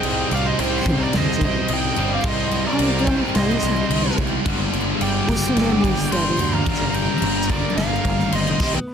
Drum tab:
CC |x-x-x-x-x-x-x-x-|x-x-x-x-x-x-x-x-|x-x-x-x-x-x-x-x-|x-x-x-x-x-x-x-x-|
SD |--------o-------|--------o-------|--------o-------|--------o--o----|
BD |------o---o-----|o-----o-------o-|o-----o---o-----|o-----o---o---o-|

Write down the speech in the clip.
금이 문제리, 황금 벼이삭이 문제리, 웃음의 물살이 반짝이며 정갈하던 그것이